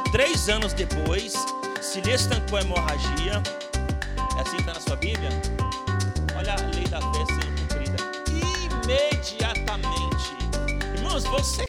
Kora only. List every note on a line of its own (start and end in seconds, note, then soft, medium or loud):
0.00 1.34 C4 medium
0.00 0.62 D4 medium
0.00 0.21 F#4 medium
0.21 0.97 F#4 medium
0.62 1.75 D4 medium
0.91 1.62 G4 medium
1.34 2.75 C4 medium
1.63 2.10 G4 medium
1.76 3.44 D4 medium
2.04 2.38 F#4 medium
2.32 3.10 G4 medium
2.76 4.17 C4 medium
3.04 3.80 F#4 medium
3.45 4.86 D4 medium
3.74 4.51 G4 medium
4.17 5.59 C4 medium
4.45 5.21 F#4 medium
4.87 6.28 D4 medium
5.15 5.93 G4 medium
5.59 7.00 C4 medium
5.87 6.63 F#4 medium
6.29 7.70 D4 medium
6.57 7.35 G4 medium
7.00 8.42 C4 medium
7.29 7.98 F#4 medium
7.70 9.11 D4 medium
7.99 8.70 F#4 medium
8.42 9.83 C4 medium
8.71 9.46 F#4 medium
9.12 10.53 D4 medium
9.40 10.18 G4 medium
9.84 11.24 C4 medium
10.12 10.87 F#4 medium
10.53 11.66 D4 medium
10.81 11.66 G4 medium
11.25 11.66 C4 medium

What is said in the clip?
três anos depois, se lhe estancou a hemorragia. É assim que está na sua Bíblia? Olha a lei da fé sendo cumprida. Imediatamente. Irmãos, você